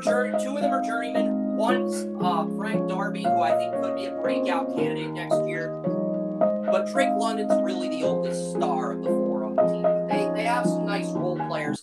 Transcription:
0.05 1.64 G#2 medium
0.05 0.85 C5 soft
0.05 0.32 D#5 medium
0.34 0.59 D#5 medium
0.60 1.13 G#3 soft
0.60 1.13 C4 soft
0.60 1.13 D#4 soft
0.60 1.17 F5 medium
1.14 1.66 G#3 soft
1.14 1.67 C4 soft
1.14 1.67 D#4 soft
1.14 1.70 D#5 medium
1.68 3.21 G#2 medium
1.68 2.44 F4 medium
1.68 2.18 C#5 medium
2.20 2.72 F3 soft
2.20 2.72 G#3 soft
2.20 2.72 C#4 soft
2.20 2.69 G#4 medium
2.73 3.23 F3 soft
2.73 3.24 G#3 soft
2.73 3.24 C#4 medium
2.73 3.24 C#5 medium
3.24 4.74 A#2 medium
3.24 3.71 C#5 medium
3.24 3.51 F5 medium
3.50 3.73 D#5 medium
3.73 4.24 A#3 soft
3.73 4.25 C#4 soft
3.73 4.26 C#5 medium
4.24 4.76 A#3 soft
4.24 4.76 C4 soft
4.24 4.77 C#4 soft
4.24 4.74 C5 medium
4.77 5.29 D#2 medium
4.77 5.29 D#4 medium
4.77 5.28 A#4 medium
5.31 6.38 D#2 medium
5.31 6.10 G4 medium
5.31 5.82 D#5 medium
5.84 6.40 F3 soft
5.84 6.40 G3 soft
5.84 6.40 D#4 soft
5.84 6.36 C#5 medium
6.41 8.00 G#2 medium
6.41 7.20 C5 medium
6.41 6.66 D#5 medium
6.68 6.97 D#5 medium
6.95 7.48 G#3 soft
6.95 7.49 C4 soft
6.95 7.49 D#4 soft
6.95 7.46 F5 medium
7.50 8.02 G#3 soft
7.50 8.02 C4 soft
7.50 8.03 D#4 soft
7.50 8.05 D#5 medium
8.03 9.57 F2 medium
8.03 8.53 G#4 medium
8.03 8.57 C5 medium
8.55 9.06 G#3 soft
8.55 9.06 C4 soft
8.55 9.06 F4 soft
8.55 9.04 G#4 medium
9.06 9.58 G#3 soft
9.06 9.59 C4 soft
9.06 9.59 F4 soft
9.06 9.61 C5 medium
9.58 11.11 F2 medium
9.58 10.35 G#4 medium
9.58 9.83 D#5 medium
9.84 10.12 D#5 medium
10.11 10.62 F3 soft
10.11 10.62 C#4 soft
10.11 10.63 D#4 soft
10.11 11.76 C#5 medium
10.11 11.38 G#5 medium
10.64 11.14 F3 medium
10.64 11.14 C#4 soft
10.64 11.14 D#4 medium
11.15 11.76 D#2 medium
11.40 11.76 G#5 medium
11.65 11.76 C3 soft
11.65 11.76 G#3 soft
11.65 11.76 D#4 soft

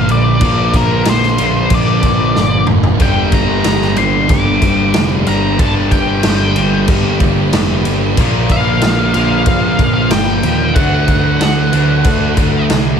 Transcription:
0.00 0.39 A#2 medium
0.00 0.39 A#2 loud
0.00 0.40 D3 medium
0.00 0.40 F3 medium
0.00 0.43 A#3 medium
0.00 0.43 D4 loud
0.00 0.11 F5 loud
0.09 0.40 A#1 medium
0.09 0.77 D5 medium
0.09 crash soft
0.40 1.02 A#1 loud
0.40 1.36 A#2 medium
0.40 2.98 D3 loud
0.40 1.37 F3 medium
0.40 1.37 A#3 loud
0.40 3.02 D4 loud
0.40 kick loud
0.40 crash medium
0.74 1.09 A#4 medium
0.74 kick medium
0.74 crash medium
1.05 1.37 A#1 medium
1.05 snare loud
1.05 crash medium
1.10 1.75 C5 medium
1.23 snare soft
1.38 1.69 A#1 medium
1.38 3.00 A#2 medium
1.38 2.99 F3 medium
1.38 4.88 A#3 medium
1.38 crash medium
1.70 2.01 A#1 loud
1.70 kick loud
1.70 crash medium
1.74 2.66 D5 medium
2.03 2.34 A#1 medium
2.03 kick medium
2.03 crash medium
2.36 2.67 G1 medium
2.36 snare medium
2.67 2.99 F1 medium
2.67 mid tom medium
2.83 floor tom medium
3.00 3.61 G1 medium
3.00 4.00 G2 medium
3.00 3.96 D3 loud
3.00 3.97 G3 medium
3.00 5.61 A#3 loud
3.00 10.74 A#3 medium
3.00 5.61 D4 loud
3.00 3.34 G5 medium
3.00 kick loud
3.00 crash medium
3.04 8.16 G4 medium
3.04 12.99 D5 medium
3.32 3.64 A#5 medium
3.32 kick medium
3.32 crash medium
3.64 3.96 G1 medium
3.64 3.97 A#5 medium
3.64 snare loud
3.64 crash medium
3.81 snare soft
3.96 4.28 G1 medium
3.96 5.58 D3 medium
3.96 5.57 G3 medium
3.96 4.30 C6 medium
3.96 crash soft
4.01 5.58 G2 medium
4.29 4.60 G1 medium
4.29 5.28 D6 medium
4.29 kick loud
4.29 crash medium
4.62 4.93 G1 medium
4.62 kick medium
4.62 crash medium
4.94 5.26 F1 medium
4.94 snare loud
4.94 crash medium
5.27 5.58 G1 medium
5.27 5.58 A#5 medium
5.27 crash medium
5.59 6.21 G1 medium
5.59 6.54 G2 medium
5.59 6.55 D3 medium
5.59 6.55 G3 loud
5.59 8.17 A#3 loud
5.59 8.20 D4 loud
5.59 5.92 A5 medium
5.59 kick loud
5.59 crash medium
5.91 6.85 G5 medium
5.91 kick medium
5.91 crash medium
6.23 6.55 G1 medium
6.23 snare loud
6.23 crash medium
6.56 6.87 G1 medium
6.56 8.18 G2 medium
6.56 8.17 D3 medium
6.56 8.16 G3 medium
6.56 crash medium
6.88 7.19 G1 medium
6.88 kick loud
6.88 crash medium
7.20 7.51 G1 medium
7.20 kick medium
7.20 crash medium
7.53 7.84 F1 medium
7.53 snare loud
7.53 crash medium
7.85 8.16 G1 medium
7.85 crash medium
8.17 8.79 A#1 loud
8.17 9.13 A#2 medium
8.17 10.73 D3 loud
8.17 9.13 F3 medium
8.17 9.12 A#3 loud
8.17 10.78 D4 loud
8.17 10.75 F4 medium
8.17 kick loud
8.17 crash medium
8.49 9.13 F5 loud
8.49 kick medium
8.49 crash medium
8.82 9.13 A#1 medium
8.82 snare loud
8.82 crash medium
9.13 9.45 A#1 medium
9.13 10.75 A#2 medium
9.13 10.75 F3 medium
9.13 10.74 A#3 medium
9.13 9.93 F5 medium
9.13 crash medium
9.46 9.77 A#1 loud
9.46 kick loud
9.46 crash medium
9.79 10.10 A#1 medium
9.79 kick medium
9.79 crash medium
9.94 10.10 F5 loud
10.11 10.42 G1 medium
10.11 10.75 G5 loud
10.11 snare loud
10.11 crash medium
10.43 10.74 D#2 medium
10.43 crash medium
10.75 11.37 D2 loud
10.75 11.71 D3 medium
10.75 12.99 F#3 medium
10.75 12.99 A3 medium
10.75 11.72 A3 medium
10.75 11.71 D4 loud
10.75 12.99 F#4 medium
10.75 12.66 F#5 loud
10.75 kick loud
10.75 crash medium
11.08 kick medium
11.08 crash medium
11.40 11.71 D2 medium
11.40 snare loud
11.40 crash medium
11.72 12.03 D2 medium
11.72 12.99 D3 medium
11.72 12.99 A3 medium
11.72 12.99 D4 medium
11.72 crash medium
12.04 12.36 D2 loud
12.04 kick loud
12.04 crash medium
12.37 12.68 D2 medium
12.37 kick medium
12.37 crash medium
12.70 12.99 C2 medium
12.70 snare loud
12.70 crash medium

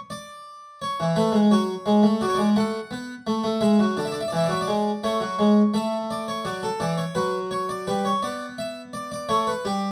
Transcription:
0.10 0.79 D5 medium
0.82 1.03 C#5 medium
1.00 1.16 E3 medium
1.16 1.33 A3 medium
1.16 1.38 B4 medium
1.32 1.50 G#3 medium
1.51 1.73 F#3 medium
1.51 2.19 C#5 medium
1.86 2.03 G#3 medium
2.03 2.21 A3 medium
2.21 2.38 F#3 medium
2.21 2.26 D5 medium
2.28 2.35 C#5 medium
2.35 2.55 G#3 medium
2.35 2.48 D5 medium
2.56 2.78 A3 medium
2.56 3.59 F#5 medium
2.91 3.13 B3 medium
3.27 3.43 A3 medium
3.44 3.61 A3 medium
3.61 3.78 G#3 medium
3.61 3.83 E5 medium
3.79 3.96 F#3 medium
3.97 4.19 D3 medium
3.97 4.05 D5 medium
4.05 4.13 E5 medium
4.12 4.21 D5 medium
4.20 4.29 E5 medium
4.28 4.37 D5 soft
4.32 4.50 E3 medium
4.37 4.45 E5 medium
4.44 4.52 D5 medium
4.48 4.67 F#3 medium
4.53 4.61 E5 medium
4.61 5.02 D5 medium
4.68 4.90 G#3 medium
5.04 5.21 A3 medium
5.04 5.72 C#5 medium
5.20 5.38 F#3 medium
5.39 5.61 G#3 medium
5.74 6.43 A3 medium
5.74 5.96 E5 medium
6.11 6.27 D5 medium
6.28 6.45 C#5 medium
6.45 6.67 F#3 medium
6.45 6.62 D5 medium
6.63 6.80 A4 medium
6.80 7.02 E3 medium
6.80 6.98 D5 medium
6.98 7.15 C#5 medium
7.15 7.85 F#3 medium
7.15 7.37 B4 medium
7.51 7.69 C#5 medium
7.69 7.87 D5 medium
7.87 8.09 G3 medium
7.87 8.05 B4 medium
8.05 8.22 C#5 medium
8.22 9.26 B3 medium
8.22 8.45 D5 medium
8.58 8.80 E5 medium
8.93 9.10 D5 medium
9.12 9.29 D5 medium
9.29 9.51 A3 medium
9.29 9.47 C#5 medium
9.47 9.65 B4 medium
9.65 9.91 G3 medium
9.65 9.87 G4 medium

